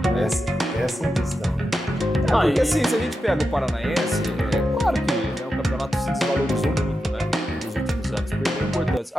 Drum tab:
HH |x-xxx-x-xxx-x-x-|x-xxx-x-x-x-x-x-|x-xxx-x-xxx-x-x-|x-xxx-x-xxx-x-x-|
CP |----x-------x---|----x-------x---|----x-------x---|----x-------x---|
SD |----o-------o---|----o-------o---|----o-------o---|----o-------o---|
BD |o-o-----o-o----o|o-o-----o-o----o|o-o-----o-o----o|o-o-----o-o----o|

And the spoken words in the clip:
É. essa, essa é a questão, né? É, Ah, porque e- assim, se a gente pega o Paranaense, é claro que né, o campeonato se desvalorizou muito, né? Nos últimos anos, perdeu a importância.